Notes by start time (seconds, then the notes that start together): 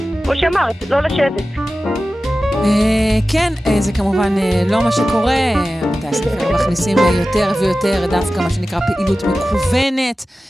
Already playing: F#2 E4
0.13 D#4, kick
0.24 D#2 C#4, kick, snare, ride
0.42 F#4, kick
0.52 F2, kick, hi-hat pedal, ride
0.70 ride
0.81 F#2, kick, snare, ride
0.99 kick
1.08 G#2 D#3 F#3 A#3 C#4 F#4, hi-hat pedal, ride
1.27 muted upright bass stroke
1.38 A#2, kick, ride
1.56 D4, kick
1.67 F2 D#4, kick, hi-hat pedal, ride
1.84 G3 A#3 C#4 D#4 F4 A#4
1.95 D#2 G4, kick, ride
2.13 A#4
2.23 C#2 C5, kick, snare, hi-hat pedal, ride
2.34 A#1
2.42 G1 C#5, kick
2.52 C2 F3 G#3 C4 D#4 G#4 D5, kick, ride
2.80 A#1, kick, hi-hat pedal, ride
2.98 kick, ride
3.09 G#1, kick, ride
3.38 A#1, kick, hi-hat pedal, ride
3.56 ride
3.65 C2 D#3 A#3 C4 D4 G4, kick, ride
3.84 kick, ride
3.95 D#2, kick, hi-hat pedal, ride
4.13 F#4
4.23 F2 G4, kick, ride
4.41 A4, muted upright bass stroke
4.51 G2 A#4, kick, hi-hat pedal, ride
4.69 C5, ride
4.80 A#2 D5, kick, ride
4.97 F3 A3 A#3 D4 A4, snare
5.08 A2, kick, snare, hi-hat pedal, ride
5.26 A#4, kick
5.36 F2 A4, kick, ride
5.54 D4, kick
5.65 D#2, kick, hi-hat pedal, ride
5.81 F3 A3 A#3 D4 A4, ride
5.94 D2, kick, ride
6.12 A4, snare
6.22 C2 A#4, kick, hi-hat pedal, ride
6.39 C#5, muted upright bass stroke, snare, ride
6.50 A#1 D5
6.68 F4, mid tom
6.79 A1 A4, hi-hat pedal, mid tom
6.95 G3 A#3 C4 F4 A4 C5, snare
7.07 G1 A#4, kick, crash
7.26 C5
7.36 D2 D5, kick, hi-hat pedal, ride
7.54 B4, ride
7.64 C2 C5, kick, ride
7.82 A#4, muted upright bass stroke, snare
7.93 D2 G4, kick, snare, hi-hat pedal, ride
8.09 G3 C4 D#4 F4 G#4 A4, kick, ride
8.21 F2 G#4, kick, ride
8.31 snare
8.39 F4, snare
8.49 G#2, kick, hi-hat pedal, ride
8.67 ride
8.78 A#2 F5, kick
8.95 D5, muted upright bass stroke
9.07 G2 A#4, kick, hi-hat pedal, ride
9.15 F2
9.22 D2 G3 D4 D#4 F4 A#4 C5, ride
9.35 D#2 D5, kick, snare, ride
9.53 C5, kick
9.63 F2 B4, kick, hi-hat pedal, ride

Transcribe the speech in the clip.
כמו שאמרת, לא לשבת. אה, כן, אה, זה כמובן אה, לא מה שקורה. בתי הספר מכניסים יותר ויותר דווקא מה שנקרא פעילות מקוונת.